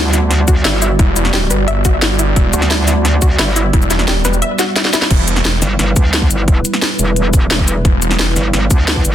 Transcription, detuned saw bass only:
0, 0, Header, 1, 2, 480
1, 0, Start_track
1, 0, Key_signature, 1, "minor"
1, 0, Tempo, 342857
1, 1387, Time_signature, 4, 2, 24, 8
1, 12804, End_track
2, 0, Start_track
2, 0, Title_t, "Detuned saw bass"
2, 0, Program_c, 0, 39
2, 1389, Note_on_c, 0, 28, 96
2, 1609, Note_off_c, 0, 28, 0
2, 1628, Note_on_c, 0, 28, 100
2, 2089, Note_off_c, 0, 28, 0
2, 2109, Note_on_c, 0, 31, 96
2, 3289, Note_off_c, 0, 31, 0
2, 3308, Note_on_c, 0, 28, 99
2, 3529, Note_off_c, 0, 28, 0
2, 5227, Note_on_c, 0, 28, 100
2, 5448, Note_off_c, 0, 28, 0
2, 5467, Note_on_c, 0, 28, 95
2, 5928, Note_off_c, 0, 28, 0
2, 5949, Note_on_c, 0, 28, 96
2, 6188, Note_off_c, 0, 28, 0
2, 7148, Note_on_c, 0, 28, 96
2, 7849, Note_off_c, 0, 28, 0
2, 10990, Note_on_c, 0, 28, 99
2, 11689, Note_off_c, 0, 28, 0
2, 12804, End_track
0, 0, End_of_file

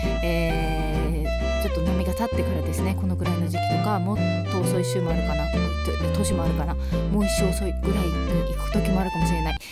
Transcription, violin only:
0, 0, Header, 1, 2, 480
1, 0, Start_track
1, 0, Tempo, 459067
1, 1468, Time_signature, 4, 2, 24, 8
1, 10004, End_track
2, 0, Start_track
2, 0, Title_t, "Violin"
2, 0, Program_c, 0, 40
2, 0, Note_on_c, 0, 76, 96
2, 519, Note_on_c, 0, 79, 97
2, 535, Note_off_c, 0, 76, 0
2, 994, Note_off_c, 0, 79, 0
2, 1310, Note_on_c, 0, 76, 86
2, 1464, Note_off_c, 0, 76, 0
2, 1475, Note_on_c, 0, 76, 103
2, 1778, Note_on_c, 0, 72, 82
2, 1794, Note_off_c, 0, 76, 0
2, 3216, Note_off_c, 0, 72, 0
2, 3400, Note_on_c, 0, 74, 86
2, 3535, Note_off_c, 0, 74, 0
2, 3704, Note_on_c, 0, 77, 113
2, 4146, Note_off_c, 0, 77, 0
2, 4353, Note_on_c, 0, 76, 98
2, 4649, Note_off_c, 0, 76, 0
2, 4673, Note_on_c, 0, 74, 92
2, 4820, Note_off_c, 0, 74, 0
2, 4837, Note_on_c, 0, 71, 88
2, 5338, Note_on_c, 0, 76, 103
2, 5353, Note_off_c, 0, 71, 0
2, 5820, Note_on_c, 0, 74, 87
2, 5835, Note_off_c, 0, 76, 0
2, 6307, Note_on_c, 0, 72, 84
2, 6322, Note_off_c, 0, 74, 0
2, 7072, Note_off_c, 0, 72, 0
2, 7239, Note_on_c, 0, 72, 76
2, 7374, Note_off_c, 0, 72, 0
2, 7542, Note_on_c, 0, 76, 100
2, 7984, Note_off_c, 0, 76, 0
2, 8197, Note_on_c, 0, 74, 80
2, 8651, Note_on_c, 0, 72, 88
2, 8666, Note_off_c, 0, 74, 0
2, 8952, Note_off_c, 0, 72, 0
2, 8958, Note_on_c, 0, 74, 77
2, 9117, Note_on_c, 0, 76, 86
2, 9133, Note_off_c, 0, 74, 0
2, 9427, Note_off_c, 0, 76, 0
2, 9433, Note_on_c, 0, 81, 101
2, 9916, Note_on_c, 0, 79, 89
2, 9932, Note_off_c, 0, 81, 0
2, 10004, Note_off_c, 0, 79, 0
2, 10004, End_track
0, 0, End_of_file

